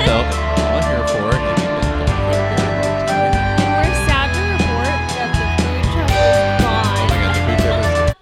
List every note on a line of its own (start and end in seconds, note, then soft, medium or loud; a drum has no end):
0.06 1.03 D2 medium
0.06 0.31 D3 medium
0.06 0.33 A3 medium
0.06 0.33 D4 medium
0.06 2.07 F4 medium
0.06 0.34 F4 medium
0.06 4.06 D5 medium
0.06 0.31 F5 medium
0.06 2.07 A5 medium
0.06 4.05 D6 medium
0.06 kick loud
0.06 closed hi-hat medium
0.32 0.57 D3 medium
0.32 0.57 A3 medium
0.32 0.58 D4 medium
0.32 0.58 F4 medium
0.32 0.84 E5 medium
0.32 closed hi-hat medium
0.57 0.82 D3 medium
0.57 0.83 A3 medium
0.57 0.83 D4 medium
0.57 0.84 F4 medium
0.57 snare medium
0.57 closed hi-hat medium
0.82 0.96 D3 medium
0.82 0.96 A3 medium
0.82 0.96 D4 medium
0.82 1.79 D5 medium
0.82 closed hi-hat medium
0.86 0.95 F4 medium
0.96 1.07 A3 soft
0.96 1.07 D4 soft
0.96 1.08 F4 medium
1.07 1.20 D3 medium
1.07 1.20 A3 medium
1.07 1.21 D4 medium
1.07 1.20 F4 medium
1.07 closed hi-hat medium
1.22 1.32 A3 soft
1.22 1.33 D4 soft
1.22 1.33 F4 medium
1.32 1.79 D3 medium
1.32 1.81 D3 medium
1.32 1.81 A3 medium
1.32 1.83 D4 medium
1.32 1.83 F4 medium
1.32 kick medium
1.32 closed hi-hat medium
1.56 2.06 D3 medium
1.56 2.06 A3 medium
1.56 2.07 D4 medium
1.56 2.08 F4 medium
1.56 snare loud
1.56 closed hi-hat medium
1.82 2.06 D2 medium
1.82 1.95 D3 medium
1.82 1.95 A3 medium
1.82 1.95 D4 medium
1.82 1.93 F4 medium
1.82 kick medium
1.82 closed hi-hat medium
1.94 2.08 A3 soft
1.94 2.08 D4 soft
1.94 2.07 F4 medium
2.07 3.05 G1 medium
2.07 2.34 G2 medium
2.07 2.33 D3 medium
2.07 2.33 G3 medium
2.07 2.33 B3 medium
2.07 2.34 D4 loud
2.07 4.07 G4 medium
2.07 2.34 G4 medium
2.07 6.05 B5 medium
2.07 kick loud
2.07 closed hi-hat medium
2.31 2.59 G3 medium
2.31 2.59 B3 medium
2.31 2.59 D4 medium
2.31 3.10 E5 medium
2.31 closed hi-hat medium
2.36 2.60 G4 medium
2.57 2.84 G2 medium
2.57 2.84 D3 medium
2.57 2.83 G3 medium
2.57 2.83 B3 medium
2.57 2.84 D4 medium
2.57 2.85 G4 medium
2.57 snare medium
2.57 closed hi-hat medium
2.83 2.96 G3 medium
2.83 2.96 B3 medium
2.83 2.96 D4 medium
2.83 2.94 G4 medium
2.83 closed hi-hat medium
2.95 3.08 G3 soft
2.95 3.09 B3 soft
2.95 3.09 D4 soft
2.95 3.08 G4 soft
3.08 3.21 G2 medium
3.08 3.21 D3 medium
3.08 3.21 G3 medium
3.08 3.22 B3 medium
3.08 3.21 D4 medium
3.08 3.20 G4 medium
3.08 3.32 G5 loud
3.08 closed hi-hat medium
3.21 3.32 G3 soft
3.21 3.33 B3 medium
3.21 3.34 D4 soft
3.21 3.34 G4 medium
3.33 3.80 G1 medium
3.33 3.56 G2 medium
3.33 3.57 D3 medium
3.33 3.82 G3 medium
3.33 3.84 B3 medium
3.33 3.83 D4 medium
3.33 3.84 G4 medium
3.33 3.80 G5 loud
3.33 kick medium
3.33 closed hi-hat medium
3.57 4.07 G2 medium
3.57 4.07 D3 medium
3.57 4.07 G3 medium
3.57 4.10 B3 medium
3.57 4.08 D4 medium
3.57 4.08 G4 medium
3.57 snare loud
3.57 closed hi-hat medium
3.83 4.07 B1 medium
3.83 3.96 G3 medium
3.83 3.96 B3 medium
3.83 3.95 D4 medium
3.83 3.95 G4 medium
3.83 5.55 G#5 loud
3.83 kick medium
3.83 snare soft
3.83 closed hi-hat medium
3.96 4.08 G3 soft
3.96 4.08 B3 soft
3.96 4.09 D4 soft
3.96 4.09 G4 soft
4.08 5.05 E1 medium
4.08 4.33 E2 medium
4.08 4.34 B2 medium
4.08 4.32 E3 medium
4.08 4.32 B3 medium
4.08 4.33 E4 medium
4.08 6.07 G#4 medium
4.08 4.34 G#4 medium
4.08 6.07 E5 medium
4.08 6.07 E6 medium
4.08 kick loud
4.08 closed hi-hat medium
4.33 4.57 E3 medium
4.33 4.58 B3 medium
4.33 4.58 E4 medium
4.33 4.59 G#4 medium
4.33 closed hi-hat medium
4.58 4.84 E2 medium
4.58 4.84 B2 medium
4.58 4.83 E3 medium
4.58 4.84 B3 medium
4.58 4.84 E4 medium
4.58 4.84 G#4 medium
4.58 snare loud
4.58 closed hi-hat medium
4.84 4.96 E3 medium
4.84 4.96 B3 medium
4.84 4.96 E4 medium
4.84 4.95 G#4 medium
4.84 closed hi-hat medium
4.96 5.08 E3 soft
4.96 5.09 B3 medium
4.96 5.09 E4 medium
4.96 5.09 G#4 medium
5.08 5.21 E2 medium
5.08 5.21 B2 medium
5.08 5.22 E3 medium
5.08 5.22 B3 medium
5.08 5.22 E4 loud
5.08 5.21 G#4 loud
5.08 closed hi-hat medium
5.23 5.34 E3 soft
5.23 5.34 B3 medium
5.23 5.35 E4 medium
5.23 5.35 G#4 medium
5.33 5.80 E2 loud
5.33 5.57 E2 medium
5.33 5.58 B2 medium
5.33 5.83 E3 medium
5.33 5.84 B3 medium
5.33 5.84 E4 medium
5.33 5.57 G#4 medium
5.33 kick medium
5.33 closed hi-hat medium
5.38 5.85 G#4 medium
5.58 6.07 E2 medium
5.58 6.08 B2 medium
5.58 6.08 E3 medium
5.58 6.08 B3 medium
5.58 6.09 E4 medium
5.58 6.09 G#4 medium
5.58 snare loud
5.58 closed hi-hat medium
5.83 6.07 F1 medium
5.83 5.97 E3 medium
5.83 5.97 B3 medium
5.83 5.96 E4 medium
5.83 5.95 G#4 medium
5.83 kick medium
5.83 closed hi-hat medium
5.97 6.09 E3 soft
5.97 6.10 B3 medium
5.97 6.09 E4 medium
5.97 6.09 G#4 medium
6.08 6.32 G1 medium
6.08 6.47 G2 medium
6.08 6.47 D3 medium
6.08 6.46 G3 medium
6.08 6.45 B3 medium
6.08 6.46 D4 medium
6.08 7.08 G4 medium
6.08 6.44 G4 medium
6.08 8.07 D5 medium
6.08 6.80 G5 loud
6.08 7.08 B5 medium
6.08 8.07 D6 medium
6.08 kick loud
6.08 crash loud
6.08 shaker medium
6.12 6.31 B4 medium
6.22 shaker soft
6.33 6.57 G1 medium
6.33 6.60 B3 medium
6.33 6.60 B4 medium
6.33 closed hi-hat medium
6.33 shaker medium
6.37 6.58 D4 medium
6.45 6.59 G3 soft
6.45 6.59 B3 soft
6.45 6.59 D4 soft
6.45 6.58 G4 medium
6.45 shaker soft
6.59 6.82 G1 medium
6.59 6.71 G2 medium
6.59 6.71 D3 medium
6.59 6.71 G3 medium
6.59 6.70 B3 medium
6.59 6.69 D4 medium
6.59 6.69 G4 medium
6.59 6.83 B4 medium
6.59 kick loud
6.59 snare loud
6.59 closed hi-hat medium
6.59 shaker medium
6.70 6.97 G3 soft
6.70 6.96 B3 soft
6.70 6.96 D4 medium
6.70 6.96 G4 medium
6.70 shaker soft
6.83 7.07 G1 medium
6.83 7.08 B3 medium
6.83 7.07 B4 medium
6.83 closed hi-hat medium
6.83 shaker medium
6.87 7.08 D4 medium
6.96 7.10 G3 soft
6.96 7.10 B3 soft
6.96 7.09 D4 soft
6.96 7.09 G4 soft
6.96 closed hi-hat medium
6.96 shaker soft
7.09 7.55 F1 medium
7.09 7.57 D3 medium
7.09 7.22 F3 medium
7.09 7.22 A3 medium
7.09 7.21 D4 medium
7.09 8.08 F4 medium
7.09 7.59 F4 loud
7.09 8.13 A4 medium
7.09 7.21 A4 medium
7.09 7.45 F5 loud
7.09 kick loud
7.09 closed hi-hat medium
7.09 shaker medium
7.22 7.33 A3 soft
7.22 7.34 D4 medium
7.22 7.34 A4 medium
7.22 shaker soft
7.34 7.46 F3 medium
7.34 7.47 A3 medium
7.34 7.47 D4 medium
7.34 7.46 A4 medium
7.34 closed hi-hat medium
7.34 shaker medium
7.47 7.61 A3 soft
7.47 7.60 D4 soft
7.47 7.59 A4 soft
7.47 7.85 E5 loud
7.47 shaker soft
7.58 7.82 F1 medium
7.58 8.07 D3 medium
7.58 7.84 F3 medium
7.58 7.84 F4 medium
7.58 kick loud
7.58 snare loud
7.58 closed hi-hat medium
7.58 shaker loud
7.62 7.85 A3 medium
7.62 7.85 D4 medium
7.62 7.86 A4 medium
7.83 8.07 E2 medium
7.83 7.97 F3 medium
7.83 7.97 A3 medium
7.83 8.08 F4 medium
7.83 8.07 A4 medium
7.83 8.07 D5 medium
7.83 closed hi-hat medium
7.83 shaker medium
7.87 7.98 D4 medium
7.87 7.98 A4 medium
7.95 closed hi-hat medium
7.95 shaker soft
7.99 8.11 A3 soft
7.99 8.11 D4 soft
7.99 8.10 A4 medium
8.07 8.13 A1 loud
8.07 8.13 A2 medium
8.07 8.13 A3 medium
8.07 8.13 C4 medium
8.07 8.13 E4 medium
8.07 8.13 D5 loud
8.07 kick loud
8.07 closed hi-hat medium
8.07 shaker medium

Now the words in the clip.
felt and we were all here for, and we've been gone for a very long time. And we're sad to report that the food truck was gone. Oh my god, the food truck was